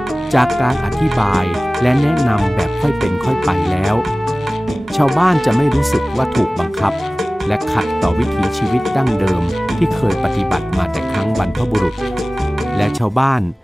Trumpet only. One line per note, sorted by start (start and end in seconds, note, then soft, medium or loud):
0.00 0.12 F#4 medium
0.10 0.30 D#4 loud
0.33 0.70 F4 loud
0.74 0.97 G4 medium
0.95 1.58 G#4 loud
1.56 2.00 G4 loud
1.99 2.39 F4 loud
2.42 2.85 A4 loud
2.83 3.26 A#4 loud
3.25 3.69 A4 loud
3.68 3.89 F#4 loud
3.88 4.70 A4 medium
4.92 5.13 G4 medium
5.12 5.32 F#4 loud
5.33 5.71 A4 loud
5.75 6.09 B4 medium
6.08 6.18 G4 medium
6.16 6.57 A4 loud
6.59 6.67 G4 medium
6.81 7.03 E4 medium
7.01 7.41 F#4 medium
7.42 7.65 G4 medium
7.64 8.25 A4 loud
8.25 8.69 G4 medium
8.67 9.10 F#4 loud
9.09 9.49 A4 medium
9.50 9.69 B4 medium
9.70 10.13 A4 medium
10.12 10.55 G4 medium
10.53 10.74 F#4 medium
10.76 11.54 E4 medium
11.80 11.89 B4 loud
12.01 12.06 G4 loud
12.13 12.23 F#4 medium
12.22 12.62 G4 medium
12.64 12.98 F#4 medium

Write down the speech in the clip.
จากการอธิบายและแนะนำแบบค่อยเป็นค่อยไปแล้วชาวบ้านจะไม่รู้สึกว่าถูกบังคับและขัดต่อวิถีชีวิตดั้งเดิมที่เคยปฏิบัติมาแต่ครั้งบรรพบุรุษและชาวบ้าน